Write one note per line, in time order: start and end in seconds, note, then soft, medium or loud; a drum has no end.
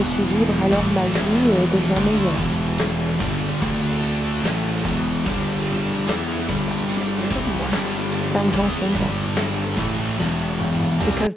0.00 0.68 E1 loud
0.00 0.70 E2 medium
0.00 0.70 B2 loud
0.00 0.70 E3 loud
0.30 ride loud
0.70 1.11 A1 medium
0.70 1.11 A2 medium
0.70 1.12 E3 medium
0.70 1.12 A3 loud
0.70 kick loud
0.70 ride medium
1.12 1.92 E1 medium
1.12 1.94 E2 loud
1.12 1.94 B2 medium
1.12 1.95 E3 loud
1.12 snare loud
1.12 ride loud
1.55 ride medium
1.95 2.35 D2 loud
1.95 2.36 D3 medium
1.95 2.36 A3 loud
1.95 2.36 D4 loud
1.95 kick loud
1.95 ride loud
2.37 3.16 E1 loud
2.37 3.18 E2 medium
2.37 3.18 B2 medium
2.37 3.19 E3 loud
2.37 kick loud
2.37 ride medium
2.78 snare loud
2.78 ride loud
3.20 3.59 G1 loud
3.20 3.60 G2 loud
3.20 3.60 D3 loud
3.20 3.60 G3 loud
3.20 kick loud
3.20 ride medium
3.62 4.40 D2 loud
3.62 4.42 D3 loud
3.62 4.42 A3 loud
3.62 4.43 D4 loud
3.62 kick loud
3.62 ride loud
4.03 ride medium
4.42 4.81 A1 medium
4.42 4.83 A2 medium
4.42 4.83 E3 loud
4.42 4.83 A3 loud
4.42 snare loud
4.42 ride loud
4.84 5.23 E1 loud
4.84 5.24 E2 medium
4.84 5.24 B2 loud
4.84 5.25 E3 loud
4.84 kick loud
4.84 ride medium
5.25 6.05 G1 loud
5.25 6.06 G2 loud
5.25 6.06 D3 loud
5.25 6.06 G3 loud
5.25 kick loud
5.25 ride loud
5.67 ride medium
6.06 6.46 E2 medium
6.06 6.47 E3 loud
6.06 6.47 B3 loud
6.06 6.47 E4 loud
6.06 snare loud
6.06 ride loud
6.48 7.27 G1 loud
6.48 7.29 G2 loud
6.48 7.30 D3 loud
6.48 7.29 G3 loud
6.48 kick loud
6.48 ride medium
6.89 ride loud
7.30 7.69 C2 loud
7.30 7.70 C3 medium
7.30 7.71 G3 loud
7.30 7.71 C4 loud
7.30 kick loud
7.30 ride medium
7.71 8.51 G1 loud
7.71 8.53 G2 loud
7.71 8.53 D3 loud
7.71 8.53 G3 loud
7.71 snare loud
7.71 ride loud
8.12 ride medium
8.53 8.92 E2 loud
8.53 8.94 E3 loud
8.53 8.94 B3 loud
8.53 8.95 E4 loud
8.53 kick loud
8.53 ride loud
8.94 9.74 G1 medium
8.94 9.76 G2 medium
8.94 9.76 D3 medium
8.94 9.77 G3 loud
8.94 kick loud
8.94 ride medium
9.35 snare loud
9.35 ride loud
9.76 10.16 A1 medium
9.76 10.17 A2 loud
9.76 10.17 E3 loud
9.76 10.18 A3 loud
9.76 kick loud
9.76 ride medium
10.17 10.97 E1 loud
10.17 10.99 E2 loud
10.17 10.99 B2 loud
10.17 11.00 E3 loud
10.17 snare medium
10.59 high tom medium
10.79 high tom medium
11.00 11.27 C2 medium
11.00 11.27 C3 loud
11.00 11.27 G3 loud
11.00 11.27 C4 loud
11.00 mid tom loud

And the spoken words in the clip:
suis libre, alors ma vie euh, devient meilleure. That, doesn't work. Ça ne fonctionne pas. Because